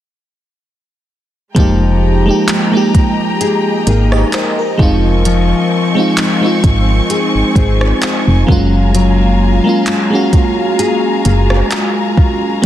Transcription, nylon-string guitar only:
0, 0, Header, 1, 2, 480
1, 0, Start_track
1, 0, Tempo, 923077
1, 812, Time_signature, 4, 2, 24, 8
1, 6578, End_track
2, 0, Start_track
2, 0, Title_t, "Nylon-string guitar"
2, 0, Program_c, 0, 24
2, 812, Note_on_c, 0, 53, 88
2, 1293, Note_on_c, 0, 63, 59
2, 1772, Note_on_c, 0, 68, 75
2, 2013, Note_on_c, 0, 58, 65
2, 2014, Note_off_c, 0, 63, 0
2, 2016, Note_on_c, 0, 63, 66
2, 2017, Note_off_c, 0, 68, 0
2, 2019, Note_on_c, 0, 68, 73
2, 2491, Note_off_c, 0, 53, 0
2, 2493, Note_on_c, 0, 53, 80
2, 2544, Note_off_c, 0, 58, 0
2, 2731, Note_off_c, 0, 53, 0
2, 2733, Note_on_c, 0, 53, 89
2, 2749, Note_off_c, 0, 63, 0
2, 3213, Note_on_c, 0, 63, 64
2, 3690, Note_off_c, 0, 68, 0
2, 3692, Note_on_c, 0, 68, 73
2, 3929, Note_off_c, 0, 63, 0
2, 3933, Note_on_c, 0, 60, 63
2, 3935, Note_on_c, 0, 63, 66
2, 3937, Note_off_c, 0, 68, 0
2, 3939, Note_on_c, 0, 68, 73
2, 4410, Note_off_c, 0, 53, 0
2, 4412, Note_on_c, 0, 54, 77
2, 4464, Note_off_c, 0, 60, 0
2, 4465, Note_off_c, 0, 63, 0
2, 4645, Note_off_c, 0, 54, 0
2, 4652, Note_on_c, 0, 54, 89
2, 4667, Note_off_c, 0, 68, 0
2, 5131, Note_on_c, 0, 65, 65
2, 5612, Note_on_c, 0, 68, 75
2, 5851, Note_off_c, 0, 65, 0
2, 5851, Note_on_c, 0, 58, 65
2, 5854, Note_on_c, 0, 65, 64
2, 5855, Note_off_c, 0, 68, 0
2, 5857, Note_on_c, 0, 68, 73
2, 6329, Note_off_c, 0, 65, 0
2, 6331, Note_on_c, 0, 65, 58
2, 6569, Note_off_c, 0, 54, 0
2, 6578, Note_off_c, 0, 58, 0
2, 6578, Note_off_c, 0, 65, 0
2, 6578, Note_off_c, 0, 68, 0
2, 6578, End_track
0, 0, End_of_file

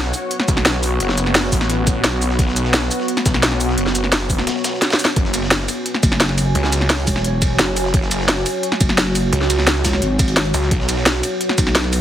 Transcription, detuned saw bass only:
0, 0, Header, 1, 2, 480
1, 0, Start_track
1, 0, Tempo, 346821
1, 1387, Time_signature, 4, 2, 24, 8
1, 16614, End_track
2, 0, Start_track
2, 0, Title_t, "Detuned saw bass"
2, 0, Program_c, 0, 39
2, 0, Note_on_c, 0, 35, 94
2, 167, Note_off_c, 0, 35, 0
2, 667, Note_on_c, 0, 35, 99
2, 1368, Note_off_c, 0, 35, 0
2, 1387, Note_on_c, 0, 30, 94
2, 2088, Note_off_c, 0, 30, 0
2, 2107, Note_on_c, 0, 33, 98
2, 2807, Note_off_c, 0, 33, 0
2, 2827, Note_on_c, 0, 35, 94
2, 3288, Note_off_c, 0, 35, 0
2, 3307, Note_on_c, 0, 35, 99
2, 4008, Note_off_c, 0, 35, 0
2, 4507, Note_on_c, 0, 35, 94
2, 5208, Note_off_c, 0, 35, 0
2, 5227, Note_on_c, 0, 30, 99
2, 5928, Note_off_c, 0, 30, 0
2, 5947, Note_on_c, 0, 30, 101
2, 6187, Note_off_c, 0, 30, 0
2, 7147, Note_on_c, 0, 30, 97
2, 7847, Note_off_c, 0, 30, 0
2, 9067, Note_on_c, 0, 37, 96
2, 9768, Note_off_c, 0, 37, 0
2, 10506, Note_on_c, 0, 30, 89
2, 10967, Note_off_c, 0, 30, 0
2, 10987, Note_on_c, 0, 30, 97
2, 11687, Note_off_c, 0, 30, 0
2, 12907, Note_on_c, 0, 37, 98
2, 13607, Note_off_c, 0, 37, 0
2, 14587, Note_on_c, 0, 37, 102
2, 14808, Note_off_c, 0, 37, 0
2, 14827, Note_on_c, 0, 35, 100
2, 15528, Note_off_c, 0, 35, 0
2, 16614, End_track
0, 0, End_of_file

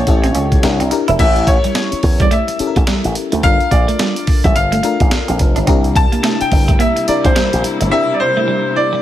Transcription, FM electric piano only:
0, 0, Header, 1, 2, 480
1, 0, Start_track
1, 0, Tempo, 560748
1, 1019, Time_signature, 4, 2, 24, 8
1, 7716, End_track
2, 0, Start_track
2, 0, Title_t, "FM electric piano"
2, 0, Program_c, 0, 5
2, 0, Control_c, 0, 64, 127
2, 59, Note_on_c, 0, 61, 81
2, 63, Note_on_c, 0, 64, 73
2, 67, Note_on_c, 0, 67, 68
2, 69, Control_c, 0, 64, 0
2, 70, Note_on_c, 0, 69, 86
2, 209, Control_c, 0, 64, 127
2, 463, Note_off_c, 0, 61, 0
2, 465, Note_off_c, 0, 64, 0
2, 467, Note_off_c, 0, 67, 0
2, 468, Note_off_c, 0, 69, 0
2, 538, Note_on_c, 0, 62, 87
2, 543, Note_on_c, 0, 64, 82
2, 545, Note_on_c, 0, 67, 79
2, 548, Note_on_c, 0, 70, 92
2, 551, Control_c, 0, 64, 0
2, 713, Control_c, 0, 64, 127
2, 741, Note_off_c, 0, 62, 0
2, 743, Note_off_c, 0, 64, 0
2, 744, Note_off_c, 0, 67, 0
2, 745, Note_off_c, 0, 70, 0
2, 780, Note_on_c, 0, 62, 87
2, 781, Note_on_c, 0, 64, 78
2, 786, Note_on_c, 0, 67, 83
2, 790, Note_on_c, 0, 70, 103
2, 959, Note_off_c, 0, 62, 0
2, 959, Note_off_c, 0, 64, 0
2, 962, Note_off_c, 0, 67, 0
2, 964, Note_off_c, 0, 70, 0
2, 1020, Note_on_c, 0, 61, 75
2, 1023, Note_on_c, 0, 64, 69
2, 1025, Note_on_c, 0, 67, 68
2, 1030, Note_on_c, 0, 70, 82
2, 1032, Control_c, 0, 64, 0
2, 1181, Control_c, 0, 64, 127
2, 1686, Note_off_c, 0, 61, 0
2, 1688, Note_off_c, 0, 64, 0
2, 1689, Note_off_c, 0, 67, 0
2, 1691, Note_off_c, 0, 70, 0
2, 2221, Note_on_c, 0, 61, 77
2, 2225, Note_on_c, 0, 64, 75
2, 2227, Note_on_c, 0, 67, 69
2, 2231, Note_on_c, 0, 69, 68
2, 2287, Note_on_c, 0, 70, 81
2, 2292, Note_off_c, 0, 69, 0
2, 2712, Note_off_c, 0, 61, 0
2, 2714, Note_off_c, 0, 64, 0
2, 2715, Note_off_c, 0, 67, 0
2, 2745, Note_off_c, 0, 70, 0
2, 2941, Note_on_c, 0, 62, 69
2, 2946, Note_on_c, 0, 65, 69
2, 2948, Note_on_c, 0, 69, 67
2, 2952, Control_c, 0, 64, 0
2, 2953, Note_on_c, 0, 70, 82
2, 3126, Control_c, 0, 64, 127
2, 3607, Note_off_c, 0, 62, 0
2, 3609, Note_off_c, 0, 65, 0
2, 3610, Note_off_c, 0, 69, 0
2, 3613, Note_off_c, 0, 70, 0
2, 4139, Note_on_c, 0, 62, 82
2, 4143, Note_on_c, 0, 65, 73
2, 4146, Note_on_c, 0, 69, 75
2, 4150, Note_on_c, 0, 70, 92
2, 4630, Note_off_c, 0, 62, 0
2, 4632, Note_off_c, 0, 65, 0
2, 4634, Note_off_c, 0, 69, 0
2, 4636, Note_off_c, 0, 70, 0
2, 4860, Note_on_c, 0, 62, 88
2, 4863, Note_on_c, 0, 64, 76
2, 4866, Note_on_c, 0, 67, 84
2, 4869, Control_c, 0, 64, 0
2, 4870, Note_on_c, 0, 70, 94
2, 5011, Control_c, 0, 64, 127
2, 5526, Note_off_c, 0, 62, 0
2, 5528, Note_off_c, 0, 64, 0
2, 5529, Note_off_c, 0, 67, 0
2, 5531, Note_off_c, 0, 70, 0
2, 6060, Note_on_c, 0, 62, 76
2, 6061, Note_on_c, 0, 64, 71
2, 6066, Note_on_c, 0, 67, 75
2, 6069, Note_on_c, 0, 70, 90
2, 6551, Note_off_c, 0, 62, 0
2, 6552, Note_off_c, 0, 64, 0
2, 6554, Note_off_c, 0, 67, 0
2, 6556, Note_off_c, 0, 70, 0
2, 6779, Note_on_c, 0, 62, 80
2, 6783, Note_on_c, 0, 64, 66
2, 6786, Note_on_c, 0, 67, 75
2, 6789, Note_on_c, 0, 70, 85
2, 7446, Note_off_c, 0, 62, 0
2, 7448, Note_off_c, 0, 64, 0
2, 7449, Note_off_c, 0, 67, 0
2, 7451, Note_off_c, 0, 70, 0
2, 7716, End_track
0, 0, End_of_file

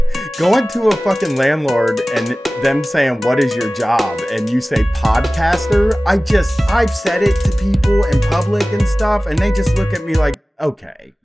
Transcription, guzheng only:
0, 0, Header, 1, 2, 480
1, 0, Start_track
1, 0, Tempo, 384615
1, 181, Time_signature, 4, 2, 24, 8
1, 12906, End_track
2, 0, Start_track
2, 0, Title_t, "Guzheng"
2, 0, Program_c, 0, 107
2, 0, Note_on_c, 0, 71, 84
2, 0, Note_on_c, 0, 73, 83
2, 0, Note_on_c, 0, 76, 85
2, 175, Note_off_c, 0, 73, 0
2, 180, Note_on_c, 0, 73, 108
2, 536, Note_off_c, 0, 76, 0
2, 541, Note_on_c, 0, 76, 84
2, 655, Note_off_c, 0, 73, 0
2, 660, Note_on_c, 0, 73, 100
2, 1136, Note_off_c, 0, 71, 0
2, 1141, Note_on_c, 0, 71, 82
2, 1377, Note_off_c, 0, 73, 0
2, 1382, Note_on_c, 0, 73, 89
2, 2095, Note_off_c, 0, 71, 0
2, 2100, Note_on_c, 0, 71, 111
2, 2462, Note_on_c, 0, 75, 86
2, 2537, Note_off_c, 0, 76, 0
2, 2576, Note_off_c, 0, 73, 0
2, 2581, Note_on_c, 0, 73, 101
2, 3053, Note_off_c, 0, 71, 0
2, 3058, Note_on_c, 0, 71, 83
2, 3294, Note_off_c, 0, 73, 0
2, 3299, Note_on_c, 0, 73, 88
2, 4013, Note_off_c, 0, 71, 0
2, 4018, Note_on_c, 0, 71, 103
2, 4373, Note_off_c, 0, 75, 0
2, 4378, Note_on_c, 0, 75, 84
2, 4495, Note_off_c, 0, 73, 0
2, 4500, Note_on_c, 0, 73, 97
2, 4974, Note_off_c, 0, 71, 0
2, 4979, Note_on_c, 0, 71, 78
2, 5215, Note_off_c, 0, 73, 0
2, 5220, Note_on_c, 0, 73, 85
2, 5936, Note_off_c, 0, 73, 0
2, 5941, Note_on_c, 0, 73, 101
2, 6302, Note_on_c, 0, 76, 87
2, 6377, Note_off_c, 0, 75, 0
2, 6415, Note_off_c, 0, 73, 0
2, 6420, Note_on_c, 0, 73, 95
2, 6895, Note_off_c, 0, 71, 0
2, 6900, Note_on_c, 0, 71, 84
2, 7136, Note_off_c, 0, 73, 0
2, 7141, Note_on_c, 0, 73, 85
2, 7855, Note_off_c, 0, 73, 0
2, 7860, Note_on_c, 0, 73, 109
2, 8216, Note_off_c, 0, 76, 0
2, 8221, Note_on_c, 0, 76, 90
2, 8336, Note_off_c, 0, 73, 0
2, 8341, Note_on_c, 0, 73, 97
2, 8815, Note_off_c, 0, 71, 0
2, 8820, Note_on_c, 0, 71, 82
2, 9056, Note_off_c, 0, 73, 0
2, 9061, Note_on_c, 0, 73, 85
2, 9776, Note_off_c, 0, 71, 0
2, 9781, Note_on_c, 0, 71, 110
2, 10140, Note_on_c, 0, 75, 86
2, 10215, Note_off_c, 0, 76, 0
2, 10254, Note_off_c, 0, 73, 0
2, 10259, Note_on_c, 0, 73, 102
2, 10735, Note_off_c, 0, 71, 0
2, 10740, Note_on_c, 0, 71, 80
2, 10976, Note_off_c, 0, 73, 0
2, 10981, Note_on_c, 0, 73, 83
2, 11696, Note_off_c, 0, 71, 0
2, 11701, Note_on_c, 0, 71, 101
2, 12054, Note_off_c, 0, 75, 0
2, 12059, Note_on_c, 0, 75, 84
2, 12176, Note_off_c, 0, 73, 0
2, 12181, Note_on_c, 0, 73, 98
2, 12656, Note_off_c, 0, 71, 0
2, 12661, Note_on_c, 0, 71, 78
2, 12896, Note_off_c, 0, 73, 0
2, 12906, Note_off_c, 0, 71, 0
2, 12906, Note_off_c, 0, 75, 0
2, 12906, End_track
0, 0, End_of_file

